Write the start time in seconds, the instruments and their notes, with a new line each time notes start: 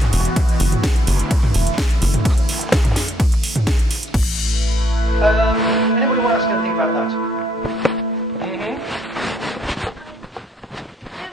Already playing: ambient pad E3 B3 F#4
0.01 closed hi-hat, mid tom
0.13 analog synth bass E1, open hi-hat
0.25 closed hi-hat
0.36 ambient pad D3 A3 E4, kick, closed hi-hat, ride
0.49 closed hi-hat
0.60 analog synth bass F#1, open hi-hat
0.72 closed hi-hat, mid tom
0.83 kick, snare, closed hi-hat, ride
0.96 closed hi-hat
1.07 analog synth bass F#1, open hi-hat
1.19 closed hi-hat
1.31 kick, closed hi-hat, ride
1.43 mid tom
1.54 analog synth bass E1, open hi-hat
1.67 closed hi-hat
1.78 kick, snare, closed hi-hat, ride
1.90 closed hi-hat
2.02 analog synth bass F#1, open hi-hat
2.14 closed hi-hat, mid tom
2.25 kick, closed hi-hat, ride
2.38 closed hi-hat
2.49 open hi-hat
2.61 closed hi-hat
2.72 kick, snare, closed hi-hat, ride
2.85 closed hi-hat, mid tom
2.96 snare, open hi-hat
3.08 closed hi-hat
3.20 kick, closed hi-hat, ride
3.32 closed hi-hat
3.43 open hi-hat
3.56 closed hi-hat, mid tom
3.67 kick, snare, closed hi-hat, ride
3.79 closed hi-hat
3.91 open hi-hat
4.03 closed hi-hat
4.14 analog synth bass A1, ambient pad A3 E4 B4, kick, crash